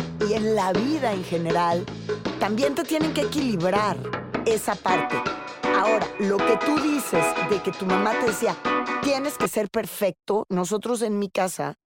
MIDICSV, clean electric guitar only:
0, 0, Header, 1, 2, 480
1, 0, Start_track
1, 0, Tempo, 752823
1, 957, Time_signature, 4, 2, 24, 8
1, 6030, End_track
2, 0, Start_track
2, 0, Title_t, "Clean electric guitar"
2, 0, Program_c, 0, 27
2, 3118, Note_on_c, 0, 59, 66
2, 3121, Note_on_c, 0, 62, 83
2, 3124, Note_on_c, 0, 66, 86
2, 3129, Note_on_c, 0, 71, 94
2, 3196, Note_off_c, 0, 59, 0
2, 3197, Note_off_c, 0, 62, 0
2, 3199, Note_off_c, 0, 66, 0
2, 3201, Note_off_c, 0, 71, 0
2, 3255, Note_on_c, 0, 71, 59
2, 3258, Note_on_c, 0, 66, 57
2, 3263, Note_on_c, 0, 59, 48
2, 3263, Note_on_c, 0, 62, 49
2, 3301, Note_off_c, 0, 71, 0
2, 3302, Note_off_c, 0, 66, 0
2, 3305, Note_off_c, 0, 59, 0
2, 3305, Note_off_c, 0, 62, 0
2, 3592, Note_on_c, 0, 59, 78
2, 3598, Note_on_c, 0, 62, 81
2, 3601, Note_on_c, 0, 66, 82
2, 3606, Note_on_c, 0, 71, 95
2, 3673, Note_off_c, 0, 59, 0
2, 3676, Note_off_c, 0, 62, 0
2, 3677, Note_off_c, 0, 66, 0
2, 3680, Note_off_c, 0, 71, 0
2, 3733, Note_on_c, 0, 71, 56
2, 3738, Note_on_c, 0, 66, 55
2, 3742, Note_on_c, 0, 62, 53
2, 3745, Note_on_c, 0, 59, 41
2, 3780, Note_off_c, 0, 71, 0
2, 3782, Note_off_c, 0, 66, 0
2, 3784, Note_off_c, 0, 62, 0
2, 3786, Note_off_c, 0, 59, 0
2, 4074, Note_on_c, 0, 59, 86
2, 4078, Note_on_c, 0, 64, 99
2, 4082, Note_on_c, 0, 68, 91
2, 4086, Note_on_c, 0, 71, 94
2, 4154, Note_off_c, 0, 59, 0
2, 4156, Note_off_c, 0, 64, 0
2, 4158, Note_off_c, 0, 68, 0
2, 4160, Note_off_c, 0, 71, 0
2, 4212, Note_on_c, 0, 71, 56
2, 4215, Note_on_c, 0, 68, 52
2, 4219, Note_on_c, 0, 64, 49
2, 4223, Note_on_c, 0, 59, 45
2, 4259, Note_off_c, 0, 71, 0
2, 4261, Note_off_c, 0, 68, 0
2, 4263, Note_off_c, 0, 64, 0
2, 4265, Note_off_c, 0, 59, 0
2, 4552, Note_on_c, 0, 59, 81
2, 4558, Note_on_c, 0, 64, 71
2, 4561, Note_on_c, 0, 68, 85
2, 4565, Note_on_c, 0, 71, 73
2, 4633, Note_off_c, 0, 59, 0
2, 4636, Note_off_c, 0, 64, 0
2, 4638, Note_off_c, 0, 68, 0
2, 4640, Note_off_c, 0, 71, 0
2, 4690, Note_on_c, 0, 71, 68
2, 4693, Note_on_c, 0, 68, 61
2, 4698, Note_on_c, 0, 64, 46
2, 4701, Note_on_c, 0, 59, 43
2, 4739, Note_off_c, 0, 71, 0
2, 4740, Note_off_c, 0, 68, 0
2, 4742, Note_off_c, 0, 64, 0
2, 4744, Note_off_c, 0, 59, 0
2, 5031, Note_on_c, 0, 59, 72
2, 5035, Note_on_c, 0, 62, 77
2, 5041, Note_on_c, 0, 66, 72
2, 5042, Note_on_c, 0, 71, 84
2, 5113, Note_off_c, 0, 59, 0
2, 5115, Note_off_c, 0, 62, 0
2, 5118, Note_off_c, 0, 66, 0
2, 5118, Note_off_c, 0, 71, 0
2, 5174, Note_on_c, 0, 71, 57
2, 5178, Note_on_c, 0, 66, 58
2, 5182, Note_on_c, 0, 62, 58
2, 5183, Note_on_c, 0, 59, 46
2, 5220, Note_off_c, 0, 71, 0
2, 5223, Note_off_c, 0, 66, 0
2, 5224, Note_off_c, 0, 62, 0
2, 5225, Note_off_c, 0, 59, 0
2, 5516, Note_on_c, 0, 59, 77
2, 5520, Note_on_c, 0, 62, 77
2, 5523, Note_on_c, 0, 66, 82
2, 5527, Note_on_c, 0, 71, 81
2, 5595, Note_off_c, 0, 59, 0
2, 5597, Note_off_c, 0, 62, 0
2, 5599, Note_off_c, 0, 66, 0
2, 5601, Note_off_c, 0, 71, 0
2, 5657, Note_on_c, 0, 71, 54
2, 5662, Note_on_c, 0, 66, 52
2, 5664, Note_on_c, 0, 62, 47
2, 5669, Note_on_c, 0, 59, 47
2, 5702, Note_off_c, 0, 71, 0
2, 5705, Note_off_c, 0, 66, 0
2, 5706, Note_off_c, 0, 62, 0
2, 5708, Note_off_c, 0, 59, 0
2, 5997, Note_on_c, 0, 59, 77
2, 6002, Note_on_c, 0, 64, 78
2, 6003, Note_on_c, 0, 68, 88
2, 6009, Note_on_c, 0, 71, 102
2, 6030, Note_off_c, 0, 59, 0
2, 6030, Note_off_c, 0, 64, 0
2, 6030, Note_off_c, 0, 68, 0
2, 6030, Note_off_c, 0, 71, 0
2, 6030, End_track
0, 0, End_of_file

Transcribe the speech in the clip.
Y en la vida en general, también te tienen que equilibrar esa parte. Ahora, lo que tú dices de que tu mamá te decía, tienes que ser perfecto, nosotros en mi casa,